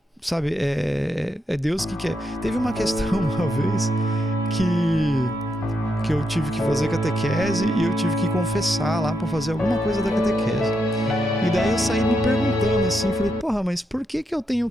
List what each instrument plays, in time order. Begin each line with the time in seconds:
1.78 grand piano A1, cello section A2, viola section C#4 E4
2.76 grand piano C#4 E4 A4
5.62 grand piano A1, cello section A2, viola section C#4 E4
6.59 grand piano C#4 E4 A4
9.59 grand piano A1 C#5, cello section A2, violin section C#4 E4 A4
10.09 grand piano A3 D5, violin section B4
10.58 grand piano A4 E5, violin section C#5
11.06 grand piano C#3 F#5, violin section D5
11.55 grand piano E2 E5, viola section A4, violin section C#5
12.05 grand piano A3
12.53 grand piano A4
13.02 grand piano C#4